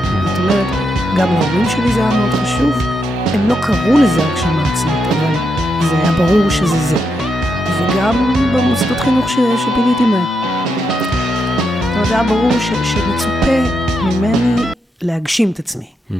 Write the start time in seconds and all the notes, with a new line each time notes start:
Already playing: D#5
0.04 F#1 F#2, kick, closed hi-hat
0.26 F#3 B3 C#4 F#4, closed hi-hat
0.49 C2 C3 F#3 B3 C#4 F#4 C#5, snare, closed hi-hat
0.72 B4, kick, closed hi-hat
0.96 F#1 F#2, kick, closed hi-hat
1.18 F#3 B3 C#4 F#4 G#4, closed hi-hat
1.41 E1 E2 F#3 B3 C#4 F#4 A#4, snare, closed hi-hat
1.63 A1 A2 B4, closed hi-hat
1.87 B1 B2, kick, closed hi-hat
2.10 F#3 B3 C#4 F#4 D#5, closed hi-hat
2.33 F#3 B3 C#4 F#4, snare, closed hi-hat
2.57 kick, closed hi-hat
2.80 kick, closed hi-hat
3.03 F#3 B3 C#4 F#4, closed hi-hat
3.26 F#1 F#2 F#3 B3 C#4 F#4, snare, closed hi-hat
3.49 F#1 F#2 D#5, closed hi-hat
3.72 B1 B2, kick, closed hi-hat
3.96 F#3 B3 D#4 F#4, closed hi-hat
4.18 F2 F3 F#3 B3 D#4 F#4 C#5, snare, closed hi-hat
4.42 B4, kick, closed hi-hat
4.65 B1 B2, kick, closed hi-hat
4.87 F#3 B3 D#4 F#4 G#4, closed hi-hat
5.11 A1 A2 F#3 B3 D#4 F#4 A#4, snare, closed hi-hat
5.34 D2 D3 B4, closed hi-hat
5.57 E2 E3, kick, closed hi-hat
5.80 F#3 B3 D#4 F#4 D#5, closed hi-hat
6.04 F#3 B3 D#4 F#4, snare, closed hi-hat
6.27 D2 D3, kick, closed hi-hat
6.50 kick, closed hi-hat
6.71 B1 B2 F#3 B3 D#4 F#4, closed hi-hat
6.96 F2 F3 F#3 B3 D#4 F#4, snare, closed hi-hat
7.19 B1 B2 D#5, closed hi-hat
7.42 F#1 F#2, kick, closed hi-hat
7.66 F#3 B3 C#4 F#4, closed hi-hat
7.89 C2 C3 F#3 B3 C#4 F#4 C#5, snare, closed hi-hat
8.12 B4, kick, closed hi-hat
8.34 F#1 F#2 C#5, kick, closed hi-hat
8.58 F#3 B3 C#4 F#4, closed hi-hat
8.81 E1 E2 F#3 B3 C#4 F#4, snare, closed hi-hat
9.04 A1 A2 B4, closed hi-hat
9.29 B2
9.50 F#3 B3 C#4 F#4
9.72 F#3 B3 C#4 F#4
9.99 A2
10.43 F#2 F#3 B3 C#4 F#4
10.65 C3 F#3 B3 C#4 F#4, snare
10.77 snare
10.89 F#2 D#5, snare
11.01 snare
11.12 B1 B2, kick, crash
11.36 closed hi-hat
11.58 F2 F3 C#5, snare, closed hi-hat
11.81 B4, kick, closed hi-hat
12.04 B1 B2, kick, closed hi-hat
12.17 A#4
12.27 G#4, closed hi-hat
12.50 A1 A2 A#4, snare, closed hi-hat
12.74 D2 D3 B4, closed hi-hat
12.96 E2 E3, kick, closed hi-hat
13.19 D#5, closed hi-hat
13.42 snare, closed hi-hat
13.65 kick, closed hi-hat
13.88 kick, closed hi-hat
14.10 closed hi-hat
14.34 B1 B2, snare, closed hi-hat
14.57 B1 B2 E5, closed hi-hat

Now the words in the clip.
Mm. זאת אומרת, גם להורים שלי זה היה מאוד חשוב, הם לא קראו לזה הגשמה עצמית, אבל זה היה ברור שזה זה. וגם במוסדות חינוך ש, שביליתי מהם. זאת אומרת, היה ברור ש, שמצופה ממני להגשים את עצמי, mm-hmm.